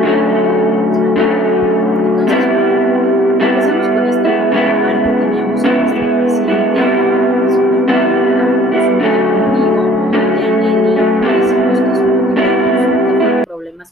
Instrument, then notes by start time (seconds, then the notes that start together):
clean electric guitar
0.03 D3 F#3 A3
0.08 C#4
1.16 D3 F#3 A3
1.21 C#4
2.27 C3 G3 B3
2.32 E4
3.40 C3 G3 B3 E4
3.68 G3 B3 E4
4.25 G#3 B3 E4
4.52 C#3 G#3 B3
4.57 E4
5.64 C#3 G#3 B3 E4
5.92 G#3 B3 E4
6.48 G#3 B3 E4
6.76 C3 G3 B3
6.81 E4
7.88 C3 G3 B3 E4
8.72 G3 B3 E4
9.00 D3 F#3 A3
9.05 C#4
10.13 D3 F#3 A3 C#4
10.40 F#3 A3 C#4
10.96 F#3 A3 C#4
11.22 C3 G3 B3
11.28 E4
12.36 C3 G3 B3 E4
13.20 G#3 B3 E4